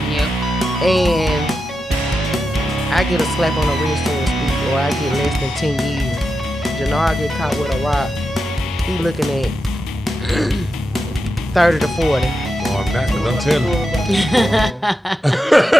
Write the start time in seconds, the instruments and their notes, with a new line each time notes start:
Already playing: picked electric bass C#1, distorted electric guitar C#2 G#2 C#3
0.19 picked electric bass B1, distorted electric guitar B2 F#3 B3, kick, open hi-hat
0.42 lead electric guitar B5
0.61 picked electric bass B1, distorted electric guitar B2 F#3 B3, lead electric guitar C#6, snare, open hi-hat
0.75 lead electric guitar B5
0.84 picked electric bass C#1, distorted electric guitar C#2 G#2, lead electric guitar C#6
0.96 lead electric guitar G#5, snare
1.05 picked electric bass C#1, distorted electric guitar C#2 G#2, lead electric guitar B5, kick, open hi-hat
1.20 lead electric guitar G#5
1.26 picked electric bass E1, distorted electric guitar E2 B2 E3, lead electric guitar B5, kick
1.37 lead electric guitar F#5
1.48 lead electric guitar G#5, muted picked electric bass stroke, muted distorted electric guitar stroke, muted overdriven electric guitar stroke, snare, open hi-hat
1.69 lead electric guitar C#5
1.91 picked electric bass C#1, distorted electric guitar C#2 G#2 C#3, kick, crash
2.12 picked electric bass G#1, distorted electric guitar G#2 D#3 G#3, kick
2.23 snare
2.32 picked electric bass C#1, distorted electric guitar C#2 G#2, snare, open hi-hat
2.54 picked electric bass C#1, distorted electric guitar C#2 G#2 C#3, kick
2.68 snare
2.78 open hi-hat
2.97 picked electric bass B1, distorted electric guitar B2 F#3 B3, kick
3.18 picked electric bass C#1, distorted electric guitar C#2 G#2 C#3, lead electric guitar B5, snare, open hi-hat
3.62 picked electric bass E1, distorted electric guitar E2 B2 E3, kick, open hi-hat
3.86 lead electric guitar G#5
4.06 lead electric guitar F#5, snare, open hi-hat
4.26 picked electric bass B1, distorted electric guitar B2 F#3 B3, lead electric guitar F#5, kick
4.48 picked electric bass C#1, distorted electric guitar C#2 G#2 C#3, lead electric guitar C#5, kick, open hi-hat
4.69 picked electric bass F#1, distorted electric guitar F#2 C#3 F#3
4.90 picked electric bass E1, distorted electric guitar E2 B2 E3, lead electric guitar G#5, snare, open hi-hat
5.11 picked electric bass C#1, distorted electric guitar C#2 G#2, lead electric guitar F#5, snare
5.16 distorted electric guitar C#3
5.25 floor tom
5.35 picked electric bass C#1, distorted electric guitar C#2 G#2 C#3, kick, crash
5.56 picked electric bass C#1, distorted electric guitar C#2 G#2, lead electric guitar E5, open hi-hat
5.78 picked electric bass C#1, distorted electric guitar C#2 G#2, snare, open hi-hat
5.98 distorted electric guitar C#2 G#2, lead electric guitar E5, kick, open hi-hat
6.12 snare
6.18 picked electric bass B1, distorted electric guitar C#2 G#2, lead electric guitar C#5, kick, open hi-hat
6.41 picked electric bass C#1, distorted electric guitar C#2, lead electric guitar C#5, open hi-hat
6.45 distorted electric guitar G#2
6.63 picked electric bass C#1, distorted electric guitar C#2 G#2, lead electric guitar E5, snare, open hi-hat
6.86 picked electric bass G#1, distorted electric guitar C#2 G#2, kick, open hi-hat
7.07 picked electric bass C#1, distorted electric guitar C#2 G#2, lead electric guitar E5, kick, open hi-hat
7.28 picked electric bass C#1, distorted electric guitar C#2 G#2, lead electric guitar B4, open hi-hat
7.49 picked electric bass C#1, distorted electric guitar C#2, lead electric guitar C#5, snare, open hi-hat
7.53 distorted electric guitar G#2
7.66 lead electric guitar B4
7.71 distorted electric guitar C#2 G#2, lead electric guitar C#5, kick, open hi-hat
7.93 picked electric bass B1, distorted electric guitar C#2 G#2, kick, open hi-hat
8.12 picked electric bass F1, open hi-hat
8.17 distorted electric guitar C#2 G#2
8.35 picked electric bass F#1, distorted electric guitar F#2 C#3 F#3, snare, open hi-hat
8.58 picked electric bass F#1, distorted electric guitar F#2 C#3 F#3, kick, open hi-hat
8.79 picked electric bass C#1, distorted electric guitar C#2 G#2 C#3, kick, open hi-hat
9.00 picked electric bass C#1, distorted electric guitar C#2 G#2, open hi-hat
9.21 picked electric bass C#1, distorted electric guitar C#2 G#2, snare, open hi-hat
9.44 distorted electric guitar C#2 G#2, kick, open hi-hat
9.64 picked electric bass B1, distorted electric guitar C#2 G#2, kick, open hi-hat
9.86 picked electric bass C#1, distorted electric guitar C#2 G#2, open hi-hat
10.06 picked electric bass C#1, distorted electric guitar C#2 G#2, snare, open hi-hat
10.29 picked electric bass G#1, distorted electric guitar C#2 G#2, kick, open hi-hat
10.50 picked electric bass C#1, distorted electric guitar C#2 G#2, kick, open hi-hat
10.71 picked electric bass C#1, distorted electric guitar C#2 G#2, open hi-hat
10.94 picked electric bass C#1, distorted electric guitar C#2 G#2, snare, open hi-hat
11.16 distorted electric guitar C#2 G#2, kick, open hi-hat
11.26 kick
11.37 picked electric bass B1, distorted electric guitar C#2 G#2, kick, open hi-hat
11.59 picked electric bass C#1, distorted electric guitar C#2 G#2, open hi-hat
11.70 snare
11.79 picked electric bass D#1, distorted electric guitar C#2 G#2, lead electric guitar G#5, snare, open hi-hat
12.00 picked electric bass E1, distorted electric guitar E2 B2 E3, lead electric guitar F#5, kick, open hi-hat
12.22 picked electric bass C#1, distorted electric guitar C#2 G#2 C#3, kick, open hi-hat
12.44 picked electric bass C#1, distorted electric guitar C#2 G#2, lead electric guitar E5, open hi-hat
12.60 lead electric guitar G#5
12.65 picked electric bass C#1, distorted electric guitar C#2 G#2, snare, open hi-hat
12.75 lead electric guitar F#5
12.86 distorted electric guitar C#2 G#2, kick, open hi-hat
12.90 lead electric guitar E5
13.07 picked electric bass B1, distorted electric guitar C#2 G#2, kick, open hi-hat
13.11 lead electric guitar C#5
13.27 distorted electric guitar C#2 G#2, lead electric guitar E5, open hi-hat
13.32 picked electric bass C#1
13.39 lead electric guitar G#5
13.51 picked electric bass C#1, distorted electric guitar C#2 G#2, snare, open hi-hat
13.55 lead electric guitar E5
13.69 distorted electric guitar C#2 G#2, lead electric guitar F#5
13.73 picked electric bass G#1, kick, open hi-hat
13.84 lead electric guitar E5
13.93 picked electric bass C#1, distorted electric guitar C#2 G#2, kick, open hi-hat
13.98 lead electric guitar G#5
14.14 picked electric bass C#1, distorted electric guitar C#2 G#2, lead electric guitar F#5, open hi-hat
14.28 lead electric guitar G#5
14.36 picked electric bass C#1, distorted electric guitar C#2 G#2, snare, open hi-hat
14.43 lead electric guitar E5
14.58 distorted electric guitar C#2 G#2, kick, open hi-hat
14.63 lead electric guitar E5